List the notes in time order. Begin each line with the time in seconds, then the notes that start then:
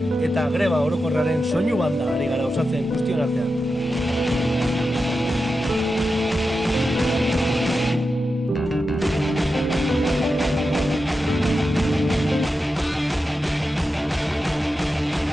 Already playing: G2 F#3 A3 B3 A4
0.11 B3 B4
1.10 C5
1.16 B3 B4
1.51 D4 D5
2.08 E4 E5
2.56 C3 E3 A3 B3 A4
2.91 B3 B4
4.17 B3 B4
4.30 B2 A3 D4
5.69 A3 A4
6.74 B2 A3 C4 D4 C5
6.96 B3 B4
7.80 B2 A3 D#4
8.49 E3 G3 D4 G4
9.54 C4 C5
9.89 B3 B4
10.17 E5
10.23 D4 D5
11.28 G2 F#3 A3 B3 A4
12.32 C4 C5